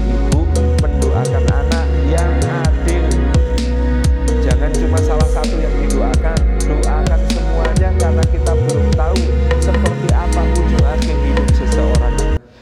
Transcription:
Already playing: G#1 B2 G#3 B3 C#4 F#4 C#5 F#5 A#5
0.32 D#2, kick, closed hi-hat
0.56 B4, closed hi-hat
0.79 C#2 D#3 B3 C#4 F4 D#5 F5, kick, closed hi-hat
1.02 A#4, closed hi-hat
1.14 C#3
1.25 B4, closed hi-hat
1.31 C#2
1.48 C#2 B4, kick
1.72 snare, closed hi-hat
2.18 closed hi-hat
2.41 C#3 G#4, closed hi-hat
2.64 B1 C#3 C#4 D#4, kick, closed hi-hat
2.88 closed hi-hat
3.11 closed hi-hat
3.34 B1 B4, kick
3.58 snare, closed hi-hat
4.04 B1, kick, closed hi-hat
4.28 A#4, closed hi-hat
4.51 F#1 G#3 A#3 F4 F#4 G#4 F5, kick, closed hi-hat
4.74 G#4, closed hi-hat
4.86 F#2
4.97 A#4, closed hi-hat
5.03 F#1
5.20 F#1 B4, kick, open hi-hat
5.44 C#5, snare, closed hi-hat
5.90 closed hi-hat
6.14 F#1, kick, closed hi-hat
6.37 G#1 B2 G#3 B3 F#4 A#4 F#5, kick, closed hi-hat
6.60 closed hi-hat
6.83 closed hi-hat
7.07 G#1 C#5, kick
7.30 snare, closed hi-hat
7.65 cross-stick
7.76 D#2, kick, closed hi-hat
8.00 B4, closed hi-hat
8.23 C#2 D#3 G#3 B3 D#4 F4 B4 F5 A#5, kick, closed hi-hat
8.46 A#4, closed hi-hat
8.58 C#3
8.69 B4, closed hi-hat
8.75 C#2
8.93 C#2 B4, kick
9.16 snare, closed hi-hat
9.51 cross-stick
9.62 closed hi-hat
9.74 cross-stick
9.86 C#3 G#4, cross-stick, closed hi-hat
10.09 B1 C#3 D#4 C#5, kick, closed hi-hat
10.33 closed hi-hat
10.56 closed hi-hat
10.79 B1 B4, kick
11.02 snare, closed hi-hat
11.37 cross-stick
11.48 B1, kick, closed hi-hat
11.72 A#4, closed hi-hat
11.95 F#1 G#4 F5, kick, closed hi-hat
12.18 G#4, closed hi-hat
12.30 F#2

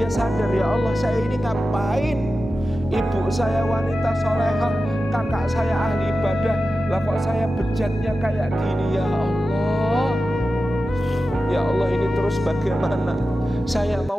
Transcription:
Already playing: F#1 C#3 F#3 G#3 B3 C#4 D#4 F#4 A#4
0.14 G#1 G#3 B3 C#4 D#4 F4
0.19 B4
1.54 G#3 B3 C#4 D#4 F#4
2.03 A#1
2.50 F1
2.92 F#1 E3 A3 B3 C#4 E4 G#4 G#5
3.44 C#5
3.91 E5
4.33 G#3 B3 C#4 E4
4.37 A3 G#4 D#5
4.82 G#1 C#5
5.29 E1 B4
5.72 F#1 G#3 B3 C#4 E4 B4
5.79 A3 E5
7.12 A3 B3 C#4 E4
7.16 A4
7.61 G#1
8.07 F#1
8.51 G#1 C#3 F#3 G#3 B3 C#4 D#4 F#4
8.55 G#4
8.62 A#4
9.04 G#4
9.48 A#4
9.91 F#3 B3 C#4 D#4
9.95 A#4
10.40 A#1
10.87 F#1 B4
11.29 F#3 B3 C#4 A4
11.33 G#1 D#4 A#4
12.70 F#3 B3 C#4 D#4 A4
12.80 A#4
13.20 A#1
13.67 F1

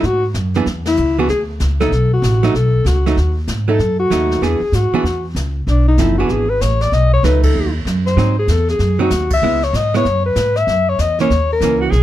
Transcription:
0.03 G#2 F#4, brush sweep, snare
0.34 F#2, snare, hi-hat pedal
0.54 E3 B3 D4 G#4, snare
0.66 E2, brush sweep, snare
0.85 E4, snare, ride
0.97 C#2, hi-hat pedal
1.19 E3 B3 D4 F#4 G#4
1.28 D2 G#4, brush sweep, snare
1.60 C#2, snare, hi-hat pedal
1.80 F#3 A3 D#4 A4, snare
1.91 B1, brush sweep, snare
2.13 F#4
2.22 A1, snare, hi-hat pedal
2.43 F#3 A3 D#4, snare
2.54 B1 A4, brush sweep, snare
2.85 C#2 F#4, snare, hi-hat pedal
3.06 F#3 A3 D#4, snare
3.17 D#2, brush sweep, snare
3.48 G#2, snare, hi-hat pedal
3.68 F#3 A3 D#4 A4
3.79 F#2, brush sweep, snare
3.99 F#4
4.10 D#2 F#3 A3 D#4, snare, hi-hat pedal
4.31 snare
4.41 E2 E3 B3 D4 G#4, brush sweep, snare
4.60 muted upright bass stroke
4.72 G#2 F#4, snare, hi-hat pedal
4.92 E3 B3 D4 G#4, muted upright bass stroke
5.03 E2, brush sweep, snare
5.35 C#2, snare, hi-hat pedal
5.67 B1 D4, brush sweep, snare
5.88 D#4
5.98 F#1 F3 C4 D#4 E4 A4, snare, hi-hat pedal
6.18 E3 B3 D4 F#4 G#4
6.29 G#1 G#4, brush sweep, snare
6.50 B4
6.61 A1 C#5, snare, hi-hat pedal
6.81 D5, snare
6.92 B1 D#5, brush sweep, snare
7.13 C#5
7.23 C#2 F#3 A3 D#4 B4, snare, hi-hat pedal
7.43 A4, kick, ride
7.55 D#2, brush sweep
7.85 F#2, snare, hi-hat pedal
8.06 C5, snare
8.16 G#2 F#3 C4 D#4, brush sweep, snare
8.39 G#4
8.48 E2 A4, snare, hi-hat pedal
8.68 G#4, snare
8.79 F#2, brush sweep, snare
8.99 F#3 C4 D#4 F#4
9.10 D#2, snare, hi-hat pedal
9.30 E5, kick, ride
9.42 C#2 G#3 B3 E4, brush sweep
9.62 C#5, snare
9.73 G#2 D#5, snare, hi-hat pedal
9.94 G#3 B3 E4 C#5, snare
10.05 F#2, brush sweep, snare
10.25 B4
10.36 G#2, snare, hi-hat pedal
10.56 E5, snare
10.67 F#2, brush sweep, snare
10.89 C#5
10.99 E2 D#5, snare, hi-hat pedal
11.19 E3 A#3 C#4 C#5, snare
11.30 D#2, brush sweep, snare
11.53 A#4
11.60 C#2 E3 A#3, snare, hi-hat pedal
11.64 C#4
11.81 F#4
11.91 B1 G#4, brush sweep, snare

